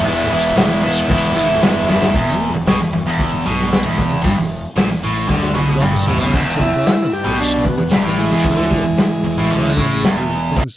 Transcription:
0.03 E1 E3 G#3 B3 E4, open hi-hat
0.08 tambourine
0.21 tambourine
0.29 E1 E3 G#3 B3 E4, open hi-hat, tambourine
0.48 tambourine
0.56 E1 E3 G#3 B3 E4, snare, open hi-hat, tambourine
0.71 tambourine
0.83 E3 G#3 B3 E4, open hi-hat, tambourine
0.97 tambourine
1.09 E1 E3 G#3 B3 E4, kick, open hi-hat, tambourine
1.22 tambourine
1.34 E1 E3 G#3 B3 E4, open hi-hat, tambourine
1.50 tambourine
1.60 E1 E3 G#3 B3, snare, open hi-hat, tambourine
1.64 E4
1.74 tambourine
1.86 E1 E3 G#3, tambourine
1.90 B3 E4, snare
2.01 snare, tambourine
2.14 E1 E2, kick, open hi-hat, tambourine
2.39 tambourine
2.53 E1 E2
2.65 B1 B2, snare, open hi-hat, tambourine
2.80 E1 E2, snare
2.92 E1 E2, tambourine
3.05 E1 E2
3.19 kick, open hi-hat, tambourine
3.45 B1 B2, tambourine
3.60 snare
3.71 snare, open hi-hat, tambourine
3.84 E1 E2
3.98 kick
4.24 G1 G2, kick, open hi-hat, tambourine
4.37 E1 E2
4.51 tambourine
4.76 A#1 A#2, snare, open hi-hat, tambourine
4.90 E1 E2, snare
5.02 A1 A2, tambourine
5.29 D2 D3, kick, snare, tambourine
5.43 snare
5.54 B1 B2, high tom, tambourine
5.68 high tom
5.80 G1 G2, mid tom, tambourine
5.95 mid tom
6.07 A1 A2, floor tom
6.20 B1 B2, floor tom
6.33 E1 E2, kick, crash
6.57 D#4, kick, open hi-hat, tambourine
6.61 E4
6.72 muted overdriven electric guitar stroke, muted fingered electric bass stroke, tambourine
6.85 snare, open hi-hat, tambourine
6.99 tambourine
7.12 G4, open hi-hat
7.24 B1 B2, tambourine
7.37 D4, open hi-hat, tambourine
7.64 E1 E2 B3, kick, open hi-hat, tambourine
7.78 E1 E2
7.89 E1 E2 G3, snare, open hi-hat, tambourine
8.03 A1 A2, tambourine
8.17 E3 G#3, open hi-hat, tambourine
8.30 E1 E2
8.44 kick, open hi-hat
8.56 D2 D3
8.70 kick, open hi-hat, tambourine
8.83 E1 E2, tambourine
8.95 muted fingered electric bass stroke, muted overdriven electric guitar stroke, snare, open hi-hat, tambourine
9.11 tambourine
9.22 E1 E2, open hi-hat
9.37 A1 A2, tambourine
9.50 D2 D3, open hi-hat, tambourine
9.77 A1 A2, kick, open hi-hat, tambourine
10.03 E1 E2, snare, open hi-hat, tambourine
10.16 tambourine
10.31 open hi-hat, tambourine
10.56 E1 E2, kick, crash

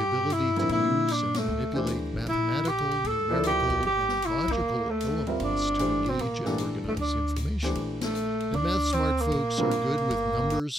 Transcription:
Already playing: G2 G4
0.30 E4, hi-hat pedal, ride
0.56 D3 F3 G3 C4 E4 A#4, ride
0.69 A#2 E4, ride
1.08 D4, hi-hat pedal, ride
1.34 A3, snare, ride
1.48 D2
1.74 E3 A3 D4 G4 C5
1.87 hi-hat pedal, ride
2.14 A1
2.26 A#1 E4, ride
2.65 G4, hi-hat pedal, ride
2.91 ride
3.04 D2 A4, ride
3.30 F3 A#3 E4 A4 D5
3.43 G4, hi-hat pedal, ride
3.70 kick, ride
3.83 G1 G4, ride
4.09 snare
4.22 E4, hi-hat pedal, ride
4.48 A#3, kick, ride
4.61 D2
4.90 A3
5.00 hi-hat pedal, ride
5.27 G3 C4 F4 A#4 E5, ride
5.40 G1 D4, ride
5.79 E3 A3 D4 G4 C5, hi-hat pedal, ride
6.06 C4, ride
6.18 A#1 A#3, ride
6.45 E3 A3 D4 G4 A4, snare
6.58 hi-hat pedal, ride
6.84 A1 A3
6.97 D2 D4, ride
7.36 hi-hat pedal, ride
7.62 E3 A3 D4 G4 C5, snare, ride
7.74 A#1, ride
8.01 A3, snare, ride
8.14 hi-hat pedal
8.40 ride
8.53 D2 D4, ride
8.92 C4, hi-hat pedal, ride
9.21 A#3
9.31 A#1, ride
9.58 D3 G3 C4 F4 A#4
9.71 hi-hat pedal, ride
9.98 ride
10.10 G1, ride
10.50 hi-hat pedal, ride

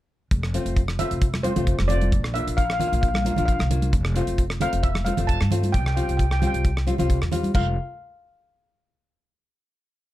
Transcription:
0.31 F1, kick, closed hi-hat
0.43 cross-stick
0.54 A3 C4 F4, closed hi-hat
0.65 F1, closed hi-hat
0.76 kick, closed hi-hat
0.88 cross-stick
0.99 A3 C4 F4 E5, closed hi-hat, low conga
1.11 F1, closed hi-hat
1.22 kick, closed hi-hat
1.34 cross-stick, high conga
1.43 A3 C4 F4 C5, closed hi-hat, high conga
1.56 F1 A3 C4 F4, closed hi-hat, low conga
1.67 kick, closed hi-hat
1.79 F1, cross-stick, high conga
1.88 A3 C4 F4 D5, closed hi-hat, low conga
2.01 closed hi-hat, high conga
2.12 A#1, kick, closed hi-hat
2.24 cross-stick
2.34 A#3 D4 F4 E5, closed hi-hat
2.47 A#1, closed hi-hat
2.57 F5, kick, closed hi-hat
2.65 F5
2.70 F5, cross-stick
2.79 A#3 D4 F4 F5, closed hi-hat, low conga
2.88 F5
2.92 A#1 F5, closed hi-hat
3.01 F5, kick, closed hi-hat
3.08 F5
3.14 F5, cross-stick, high conga
3.22 A#3 D4 F4 F5, closed hi-hat, high conga
3.31 F5
3.36 A#1 A#3 D4 F4 F5, closed hi-hat, low conga
3.45 F5, kick, closed hi-hat
3.52 F5
3.59 C2, cross-stick, high conga
3.71 A#3 D4 F4, closed hi-hat, low conga
3.82 closed hi-hat, high conga
3.93 F1, kick, closed hi-hat
4.05 cross-stick
4.16 A3 C4 F4, closed hi-hat
4.27 F1, closed hi-hat
4.38 kick, closed hi-hat
4.50 cross-stick
4.61 A3 C4 F4 F5, closed hi-hat, low conga
4.73 F1, closed hi-hat
4.83 E5, kick, closed hi-hat
4.95 cross-stick, high conga
5.05 A3 C4 F4 F5, closed hi-hat, high conga
5.17 F1 A3 C4 F4, closed hi-hat, low conga
5.27 A5, kick, closed hi-hat
5.40 G2, cross-stick, high conga
5.50 A3 C4 F4, closed hi-hat, low conga
5.63 closed hi-hat, high conga
5.72 C2 G5, kick, closed hi-hat
5.79 G5
5.86 G5, cross-stick
5.95 G3 C4 F4 G5, closed hi-hat
6.03 G5
6.08 C2 G5, closed hi-hat
6.17 G5, kick, closed hi-hat
6.24 G5
6.31 G5, cross-stick
6.40 G3 C4 F4 G5, closed hi-hat, high conga, low conga
6.47 G5
6.54 C2, closed hi-hat
6.65 kick, closed hi-hat
6.77 cross-stick
6.87 G3 C4 F4, closed hi-hat, high conga
6.98 C2 G3 C4 F4, closed hi-hat, low conga
7.10 kick, closed hi-hat
7.22 E2, cross-stick
7.31 G3 C4 F4, closed hi-hat, low conga
7.43 closed hi-hat, high conga
7.54 F1 A3 C4 F4 F5, kick, crash, high conga

